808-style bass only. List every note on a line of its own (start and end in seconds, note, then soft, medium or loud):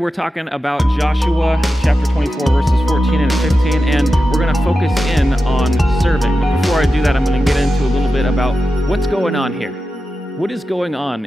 0.80 1.80 B1 loud
1.84 2.24 B1 loud
2.47 2.67 B1 loud
2.67 3.47 B1 loud
3.51 4.11 B1 loud
4.13 4.67 F#1 loud
4.65 4.93 F#2 medium
4.91 5.16 F#1 loud
5.17 5.60 F#1 loud
5.59 5.79 C#2 loud
5.80 6.00 F#1 loud
6.01 6.54 F#1 loud
6.53 6.70 F#2 loud
6.68 6.83 F#1 loud
6.84 7.04 F#1 loud
7.05 7.45 F#1 loud
7.46 9.09 F#1 loud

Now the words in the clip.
we're talking about Joshua chapter 24, verses 14 and 15, and we're going to focus in on serving. But before I do that, I'm going to get into a little bit about what's going on here. What is going on